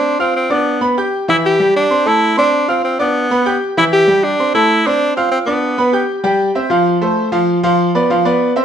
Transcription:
<<
  \new Staff \with { instrumentName = "Grand piano" } { \time 4/4 \key f \lydian \tempo 4 = 194 <c' c'' c'''>8 <f' f'' f'''>4 <d' d'' d'''>4 <b b' b''>8 <g' g'' g'''>4 | <e e' e''>4 <g g' g''>4 <c' c'' c'''>8 <a a' a''>4 <c' c'' c'''>8~ | <c' c'' c'''>8 <f' f'' f'''>4 <d' d'' d'''>4 <b b' b''>8 <g' g'' g'''>4 | <e e' e''>4 <g g' g''>4 <c' c'' c'''>8 <a a' a''>4 <c' c'' c'''>8~ |
<c' c'' c'''>8 <f' f'' f'''>4 <d' d'' d'''>4 <b b' b''>8 <g' g'' g'''>4 | <g g' g''>4 <c' c'' e''>8 <f f' f''>4 <a a' c''>4 <f f' f''>8~ | <f f' f''>8 <f f' f''>4 <b b' d''>8 <f f' f''>8 <b b' d''>4 <c' c'' e''>8 | }
  \new Staff \with { instrumentName = "Tenor saxophone" } { \time 4/4 \key f \lydian d'8 c'8 c'8 b4 r4. | e'8 g'4 d'4 e'4 d'8~ | d'8 c'8 c'8 b2 r8 | e'8 g'4 d'4 e'4 d'8~ |
d'8 c'8 c'8 b2 r8 | r1 | r1 | }
>>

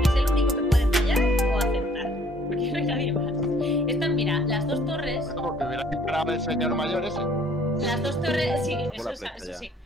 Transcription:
<<
  \new Staff \with { instrumentName = "Clean electric guitar" } { \time 4/4 \key d \dorian \tempo 4 = 135 d''2~ d''8 b'4. | r8 f''2~ f''8 d''8 c''8 | d''2~ d''8 c''4. | r8 f''2~ f''8 d''8 c''8 |
d''2~ d''8 b'4. | }
  \new Staff \with { instrumentName = "Synth pluck" } { \time 4/4 \key d \dorian <b f' g' f'' g''>4. g'8 f'8 b8 g''8 f''8 | f'''4. f'8 d'8 c'8 f''8 e''8 | d''4. f'8 e''8 c'8 f''8 e''8 | g''4. g'8 f'8 b8 g''8 f''8 |
g''4. g'8 f'8 b8 g''8 f''8 | }
  \new Staff \with { instrumentName = "Ambient pad" } { \time 4/4 \key d \dorian << { b'1 | c''1 | d''1 | b'1~ |
b'1 | } \\ { <g d' f' a'>1 | <d, d d' f'>1~ | <d, d d' f'>1 | <g, d a f'>1~ |
<g, d a f'>1 | } >> }
  \new Staff \with { instrumentName = "808-style bass" } { \clef bass \time 4/4 \key d \dorian g,,4 r8 g,,2~ g,,8 | r1 | r1 | r1 |
r1 | }
  \new DrumStaff \with { instrumentName = "Drums" } \drummode { \time 4/4 <hh bd>8 hh8 hh8 <hho bd>8 <hc hh>8 hh8 hh8 hh8 | r4 r4 r4 r4 | r4 r4 r4 r4 | r4 r4 r4 r4 |
r4 r4 r4 r4 | }
>>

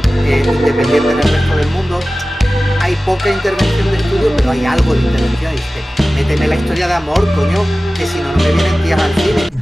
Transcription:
<<
  \new Staff \with { instrumentName = "Tonewheel organ" } { \time 12/8 \key g \mixolydian \tempo 4. = 51 r8 bes'8 <cis'' d''>8 g''8 r8 g''8 <b' g''>8 r8 <e'' f''>16 d''16 bes'16 g'16 f'16 d'16 b8~ | b2~ b8 r8 <cis'' d''>8 g'8 f'8 d''8 g'8 f'8 | }
  \new Staff \with { instrumentName = "Tonewheel organ" } { \time 12/8 \key g \mixolydian <b f' a'>4. r1 r8 | <a b f'>8 r4. <a b f'>8 r2. r8 | }
  \new Staff \with { instrumentName = "Fingered electric bass" } { \clef bass \time 12/8 \key g \mixolydian g,,4. f,,4. g,,4. a,,4. | b,,4. d,4. f,4. e,4. | }
  \new DrumStaff \with { instrumentName = "Drums" } \drummode { \time 12/8 <bd cymr>8 cymr8 cymr8 <cymr sn>8 cymr8 cymr8 <bd cymr>8 cymr8 cymr8 <cymr sn>8 cymr8 <bd cymr>8 | <bd cymr>8 cymr8 cymr8 <cymr sn>8 cymr8 cymr8 <bd cymr>8 cymr8 cymr8 sn16 sn8 sn16 sn16 sn16 | }
>>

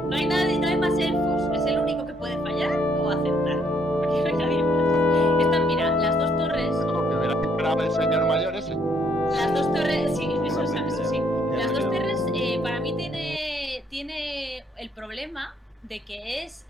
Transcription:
<<
  \new Staff \with { instrumentName = "Flugelhorn" } { \time 3/4 \key a \minor \tempo 4 = 83 a'4. f''8 e''8 r8 | d''4. c''8 d''4 | b'2 e''4 | d''4. c''8 e''8 r8 |
g'4. d''8 b'4 | c''2~ c''8 r8 | }
  \new Staff \with { instrumentName = "French horn section" } { \time 3/4 \key a \minor d'2. | d'2 d'4 | d'2 d'4 | c'2 c'4 |
e'4 d'4 d'4 | c'2~ c'8 r8 | }
  \new Staff \with { instrumentName = "Euphonium" } { \time 3/4 \key a \minor a2~ a8 r8 | a2 a4 | gis2 gis4 | a2 a8 r8 |
b4 a4 b4 | a2~ a8 r8 | }
  \new Staff \with { instrumentName = "Trombone" } { \clef bass \time 3/4 \key a \minor f2 e8 r8 | d2 d4 | e2 e4 | e2 e8 r8 |
e4 f4 e4 | e4 g8 f8 e8 d8 | }
  \new Staff \with { instrumentName = "Tuba" } { \clef bass \time 3/4 \key a \minor d,2~ d,8 r8 | f,2. | e,2. | a,,2~ a,,8 r8 |
g,,4 f,,4 gis,,4 | a,,2~ a,,8 r8 | }
>>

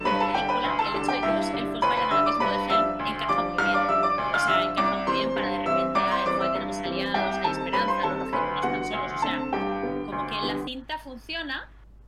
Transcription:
<<
  \new Staff \with { instrumentName = "Upright piano" } { \time 2/4 \key g \major \tempo 4 = 101 <b' b''>16 <a' a''>16 <g' g''>16 <b' b''>8 <a' a''>8 <g' g''>16 | <e' e''>4 <b' b''>16 <b' b''>16 <e'' e'''>16 <d'' d'''>16 | <b' b''>8 <e'' e'''>4 <d'' d'''>8 | <f'' f'''>16 <d'' d'''>16 <e'' e'''>16 <d'' d'''>8 <f'' f'''>16 <e'' e'''>8 |
<d'' d'''>8 <c'' c'''>4 <e'' e'''>8 | <d'' d'''>16 <c'' c'''>16 <d'' d'''>16 <e'' e'''>16 r4 | <g' g''>8 <a' a''>8 <b' b''>16 <c'' c'''>16 <a' a''>8 | <b' b''>8 <fis' fis''>4 <a' a''>8 |
<g' g''>2 | }
  \new Staff \with { instrumentName = "Upright piano" } { \clef bass \time 2/4 \key g \major g,8 <d g d'>8 d,8 <d g d'>8 | g,8 <d g d'>8 d,8 <d g d'>8 | g,8 <f g d'>8 d,8 <f g d'>8 | g,8 <f g d'>8 d,8 <f g d'>8 |
c,8 <e g c'>8 g,8 <e g c'>8 | c,8 <e g c'>8 g,8 <e g c'>8 | c,8 <ees g c'>8 g,8 <ees g c'>8 | d,8 <d g b>8 d,8 <d a c'>8 |
g,8 <d g b>8 d,8 <d g b>8 | }
>>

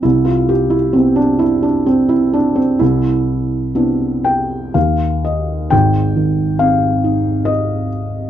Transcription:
<<
  \new Staff \with { instrumentName = "Felt piano" } { \time 3/4 \key c \major \tempo 4 = 65 e'16 f'16 g'16 e'16 c'16 d'16 e'16 d'16 c'16 e'16 d'16 c'16 | e'4 r8 g''8 f''8 ees''8 | \key aes \major g''4 f''4 ees''4 | }
  \new Staff \with { instrumentName = "Felt piano" } { \time 3/4 \key c \major c,4 <b e'>4 r4 | c,4 <b c' d' e'>4 ees,4 | \key aes \major <aes,, aes,>8 ees8 c'8 ees'4. | }
>>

